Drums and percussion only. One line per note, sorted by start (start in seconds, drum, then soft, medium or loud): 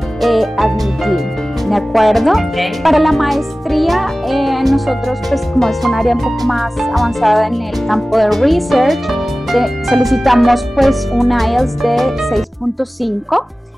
0.01 kick medium
0.01 closed hi-hat soft
0.21 cross-stick medium
0.21 closed hi-hat soft
0.40 closed hi-hat soft
0.60 closed hi-hat soft
0.79 kick medium
0.79 cross-stick medium
0.79 closed hi-hat soft
0.98 closed hi-hat soft
1.18 closed hi-hat soft
1.37 closed hi-hat soft
1.57 kick medium
1.57 cross-stick medium
1.57 closed hi-hat soft
1.77 closed hi-hat soft
1.96 closed hi-hat soft
2.15 cross-stick medium
2.15 closed hi-hat soft
2.34 kick medium
2.34 closed hi-hat soft
2.53 closed hi-hat soft
2.72 cross-stick soft
2.72 closed hi-hat soft
2.92 kick soft
2.92 closed hi-hat soft
3.11 kick medium
3.11 closed hi-hat soft
3.30 cross-stick medium
3.30 closed hi-hat soft
3.50 closed hi-hat soft
3.69 closed hi-hat soft
3.88 kick medium
3.88 cross-stick medium
3.88 closed hi-hat soft
4.08 closed hi-hat soft
4.27 closed hi-hat soft
4.46 closed hi-hat soft
4.65 kick medium
4.65 cross-stick soft
4.65 closed hi-hat soft
4.84 closed hi-hat soft
5.04 closed hi-hat soft
5.23 cross-stick medium
5.23 closed hi-hat soft
5.42 kick medium
5.42 closed hi-hat soft
5.61 closed hi-hat soft
5.81 cross-stick soft
5.81 closed hi-hat soft
6.00 kick medium
6.00 closed hi-hat soft
6.19 kick medium
6.19 closed hi-hat soft
6.38 cross-stick medium
6.38 closed hi-hat soft
6.58 closed hi-hat soft
6.76 closed hi-hat soft
6.96 kick medium
6.96 cross-stick medium
6.96 closed hi-hat soft
7.16 closed hi-hat soft
7.35 closed hi-hat soft
7.54 closed hi-hat soft
7.73 kick medium
7.73 cross-stick medium
7.73 closed hi-hat soft
7.93 closed hi-hat soft
8.12 closed hi-hat soft
8.31 cross-stick medium
8.31 closed hi-hat soft
8.50 kick medium
8.50 closed hi-hat soft
8.70 closed hi-hat soft
8.89 cross-stick medium
8.89 closed hi-hat soft
9.08 kick medium
9.08 closed hi-hat soft
9.28 kick soft
9.28 closed hi-hat medium
9.47 cross-stick medium
9.47 closed hi-hat soft
9.66 closed hi-hat soft
9.85 closed hi-hat soft
10.05 kick medium
10.05 cross-stick medium
10.05 closed hi-hat medium
10.24 closed hi-hat soft
10.43 closed hi-hat soft
10.62 kick soft
10.62 closed hi-hat soft
10.81 kick medium
10.81 cross-stick soft
10.81 closed hi-hat soft
11.01 closed hi-hat soft
11.20 closed hi-hat soft
11.39 kick soft
11.39 cross-stick medium
11.39 closed hi-hat soft
11.58 kick medium
11.58 closed hi-hat soft
11.78 closed hi-hat soft
11.97 cross-stick soft
11.97 closed hi-hat soft
12.16 kick soft
12.16 closed hi-hat soft
12.36 kick medium
12.36 closed hi-hat medium